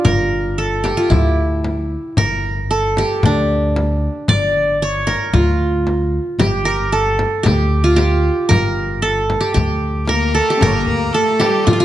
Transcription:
Already playing: D4 F4 G4
0.05 G1 A#4, frame drum
0.58 A4
0.84 G4, frame drum
0.97 F4
1.10 D2 E4, frame drum
1.64 frame drum
2.17 G1 A#4, frame drum
2.71 A4
2.97 G4, frame drum
3.23 D2 D4, frame drum
3.76 frame drum
4.28 G1 D5, frame drum
4.82 C#5
5.07 A#4, frame drum
5.33 D2 F4, frame drum
5.87 frame drum
6.39 G1 G4, frame drum
6.65 A#4
6.92 A4
7.19 frame drum
7.43 D2 G4, frame drum
7.84 F4
7.96 G4, frame drum
8.49 G1 A#4, frame drum
9.02 A4
9.30 frame drum
9.41 G4
9.54 D2 G4, frame drum
10.08 A#3 A#4, frame drum
10.34 A3 A4
10.48 G4
10.56 C#4
10.61 G1 A#3 A#4, frame drum
10.66 C#5
10.72 A#4
10.87 D2 A#4
11.12 A3 A4
11.39 G3 G4, frame drum
11.65 F3 F4, frame drum
11.73 F4
11.80 F4

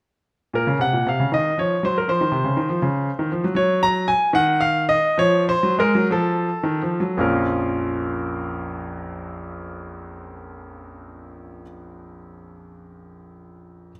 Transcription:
0.54 A#2 A#4
0.67 C#3
0.79 C3 F#5
0.93 A#2
1.07 C3 F5
1.20 C#3
1.32 D#3 D#5
1.58 F3 C#5
1.83 F#3 C5
1.98 A#4
2.08 F3 C5
2.21 D#3
2.32 C3
2.44 C#3
2.57 D#3
2.69 F3
2.82 C#3
3.19 D#3
3.32 F3
3.44 F#3
3.55 F#3 C#5
3.83 A#5
4.08 G#5
4.33 D#3 F#5
4.61 F5
4.89 D#5
5.18 F3 C#5
5.49 C5
5.63 F#3
5.78 G#3 A#4
5.95 F#3
6.11 F3 A4
6.63 D#3
6.83 F3
7.00 F#3
7.17 A#1 F2 F3 A#3 C#4 F4 A#4

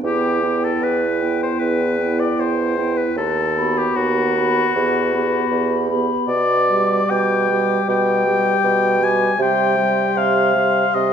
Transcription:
0.03 E2 B3 E4 G4 G5
0.42 B3 E4 G5
0.64 A4
0.81 E2 B4
1.20 B3 E4 G5
1.43 C5
1.59 E2 B4
1.97 B3 E4 G5
2.20 D5
2.38 E2 C5
2.77 B3 E4 G5
2.97 B4
3.16 D#2 A4
3.57 B3 F#4 B5
3.78 G4
3.95 D#2 F#4
4.35 B3 F#4 B5
4.74 E2 B3 G4 B5
5.13 B3 G4 B5
5.51 E2
5.89 B3 G4 B5
6.28 B2 D5
6.70 G3 G4 D6
7.10 B2 G5
7.50 G3 G4 D6
7.88 B2 G5
8.26 G3 G4 D6
8.64 B2
9.02 G3 G4 G#5 D6
9.39 C3 G3 G4 G5 C6
9.78 G3 G4 C6
10.16 C3 F5
10.56 G3 G4 C6
10.95 C3 D#5

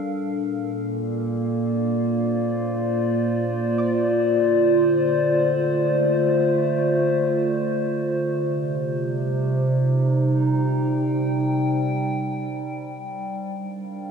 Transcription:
Already playing: G3 D4 A4 A#4 F5
0.14 A#2
0.27 A#3
0.76 D5
1.70 F4
1.99 C5
3.78 D5
4.25 D3
5.07 A3
8.36 C3
8.62 G3
9.61 D#4
10.23 G5
13.27 F5
13.36 D4
13.43 A#4

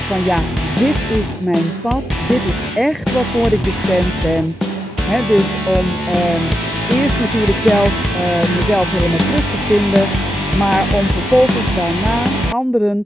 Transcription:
0.00 E1 E2 B2 E3
0.38 E1 E2 B2, kick, closed hi-hat
0.57 E1 E2 B2 E3, kick, closed hi-hat
0.76 G1 G2 D3 G3, snare, closed hi-hat
0.95 D2 D3 A3 D4, kick, closed hi-hat
1.15 E1 E2 B2, kick, closed hi-hat
1.34 closed hi-hat
1.54 snare, closed hi-hat
1.73 closed hi-hat
1.91 kick, closed hi-hat
2.10 E1 E2 B2 E3, kick, closed hi-hat
2.30 snare, closed hi-hat
2.49 D2 D3 A3 D4, kick, closed hi-hat
2.67 muted picked electric bass stroke, muted distorted electric guitar stroke, closed hi-hat
2.87 closed hi-hat
3.06 E1 E2 B2 E3, snare, closed hi-hat
3.25 closed hi-hat
3.45 E1 E2 B2, kick, closed hi-hat
3.64 E1 E2 B2 E3, kick, closed hi-hat
3.83 G1 G2 D3 G3, snare, closed hi-hat
4.02 D2 D3 A3 D4, kick, closed hi-hat
4.22 E1 E2 B2, kick, closed hi-hat
4.41 closed hi-hat
4.61 snare, closed hi-hat
4.80 closed hi-hat
4.98 D2 D3 A3 D4, kick, closed hi-hat
5.18 closed hi-hat
5.37 snare, closed hi-hat
5.56 closed hi-hat
5.75 kick, closed hi-hat
5.94 closed hi-hat
6.13 E1 E2 B2 E3, snare, closed hi-hat
6.33 snare
6.52 A1 A2 E3 A3, kick, crash
6.71 A1 A2 E3 A3, open hi-hat
6.91 A1 A2 E3 A3, snare
7.09 A1 A2 E3 A3, kick, open hi-hat
7.29 A1 A2 E3 A3, open hi-hat
7.48 A2 E3 A3, kick, open hi-hat
7.67 A1 A2 E3 A3, snare, open hi-hat
7.86 E2 A2 E3 A3, kick, open hi-hat
8.05 A1 A2 E3 A3, kick, open hi-hat
8.23 A1 A2 E3 A3, open hi-hat
8.43 A1 A2 E3 A3, snare, open hi-hat
8.62 A2 E3 A3, kick, open hi-hat
8.81 A1 A2 E3 A3, open hi-hat
8.99 A1 A2 E3 A3, kick, open hi-hat
9.19 F#1 A2 E3 A3, snare, open hi-hat
9.38 G1 G2 D3 G3, kick, crash
9.57 G1 G2 D3 G3
9.77 G1 G2 D3 G3, open hi-hat
9.96 G1 G2 D3 G3, snare
10.14 G1 G2 D3 G3, kick, open hi-hat
10.33 G1 G2 D3 G3, open hi-hat
10.52 G2 D3 G3, kick, open hi-hat
10.72 G1 G2 D3 G3, snare, open hi-hat
10.90 D2 G2 D3 G3, kick, open hi-hat
11.10 G1 G2 D3 G3, kick, open hi-hat
11.29 G1 G2 D3 G3, open hi-hat
11.48 G1 G2 D3 G3, snare, open hi-hat
11.67 G2 D3 G3, kick, open hi-hat
11.86 G1 G2 D3 G3, open hi-hat
12.05 G1 G2 D3 G3, kick, open hi-hat
12.25 G1 G2 D3 G3, snare, open hi-hat
12.44 E2 G2 D3 G3, kick, open hi-hat

